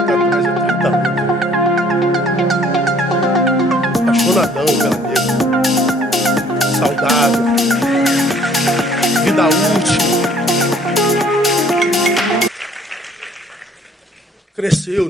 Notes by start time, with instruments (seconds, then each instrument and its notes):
Already playing: analog synth pad G#3 F4
0.08 analog synth pad C#3 F3, analog synth lead F4, synth pluck G#5
0.21 synth pluck F4
0.32 synth pluck F5
0.45 synth pluck G#5
0.56 synth pluck F4
0.69 synth pluck F5
0.81 synth pluck G#5
0.93 synth pluck F4
1.05 synth pluck F5
1.17 synth pluck G#5
1.29 synth pluck F4
1.42 synth pluck F5
1.53 analog synth lead F4, synth pluck G#5
1.66 synth pluck F4
1.77 synth pluck F5
1.90 synth pluck G#5
2.01 analog synth pad G3, synth pluck F4
2.14 synth pluck F5
2.26 synth pluck G#5
2.39 synth pluck F4
2.50 synth pluck F5
2.63 synth pluck G#5
2.74 synth pluck F4
2.87 synth pluck F5
2.99 synth pluck G#5
3.11 synth pluck F4
3.23 analog synth lead C4, synth pluck F4
3.35 synth pluck F4
3.47 synth pluck F5
3.59 synth pluck F4
3.71 synth pluck C5
3.83 synth pluck G#5
3.95 analog synth pad C3 G#3 A#3 D#4, analog synth lead A#3, synth pluck F4, kick, shaker
4.08 synth pluck F5
4.19 synth pluck G#5, open hi-hat, shaker
4.32 synth pluck F4, shaker
4.43 synth pluck F5, kick, shaker
4.56 synth pluck G#5
4.68 synth pluck F4, open hi-hat, shaker
4.80 synth pluck F5, shaker
4.92 synth pluck G#5, kick, shaker
5.05 synth pluck F4
5.16 synth pluck F5, open hi-hat, shaker
5.29 synth pluck G#5, shaker
5.40 analog synth lead C4, synth pluck F4, kick, shaker
5.53 synth pluck F5
5.64 synth pluck G#5, open hi-hat, shaker
5.77 synth pluck F4, shaker
5.89 analog synth pad C4, synth pluck F5, kick, shaker
6.01 synth pluck G#5
6.13 synth pluck F4, open hi-hat, shaker
6.25 synth pluck F5, shaker
6.37 synth pluck G#5, kick, shaker
6.50 synth pluck F4
6.61 synth pluck F5, open hi-hat, shaker
6.74 synth pluck G#5, shaker
6.85 synth pluck F4, kick, shaker
6.98 synth pluck F5
7.10 analog synth lead A#3, synth pluck G#5, open hi-hat, shaker
7.22 synth pluck F4, shaker
7.34 synth pluck F5, kick, shaker
7.46 synth pluck G#5
7.58 synth pluck F4, open hi-hat, shaker
7.71 synth pluck F5, shaker
7.82 analog synth pad C#3 F3 A#3 F4, analog synth lead C#4, synth pluck G#5, kick, shaker
7.95 synth pluck F4
8.06 synth pluck F5, open hi-hat, shaker
8.19 synth pluck G#5, shaker
8.31 synth pluck F4, kick, shaker
8.43 synth pluck F5
8.55 synth pluck G#5, open hi-hat, shaker
8.67 synth pluck F4, shaker
8.79 synth pluck F5, kick, shaker
8.91 synth pluck G#5
9.03 synth pluck F4, open hi-hat, shaker
9.16 synth pluck F5, shaker
9.27 analog synth lead D#4, synth pluck G#5, kick, shaker
9.40 synth pluck F4
9.51 synth pluck F5, open hi-hat, shaker
9.64 synth pluck G#5, shaker
9.76 synth pluck F4, kick, shaker
9.88 synth pluck F5
10.00 synth pluck G#5, open hi-hat, shaker
10.12 synth pluck F4, shaker
10.24 synth pluck F5, kick, shaker
10.37 synth pluck G#5
10.48 synth pluck F4, open hi-hat, shaker
10.61 synth pluck F5, shaker
10.72 synth pluck G#5, kick, shaker
10.85 synth pluck F4
10.96 analog synth lead G#4, synth pluck G#4, open hi-hat, shaker
11.09 synth pluck F4, shaker
11.21 synth pluck F4, kick, shaker
11.34 synth pluck G#5
11.45 synth pluck F5, open hi-hat, shaker
11.57 synth pluck D#4, shaker
11.69 analog synth pad C3 G#3 G4, analog synth lead F4, synth pluck F4, kick, riser, shaker
11.82 synth pluck F5, claves
11.93 synth pluck F4, open hi-hat, shaker
12.06 synth pluck F4, claves, shaker
12.18 synth pluck F5, kick, clap, shaker
12.30 synth pluck F4
12.42 synth pluck F4, open hi-hat, claves, shaker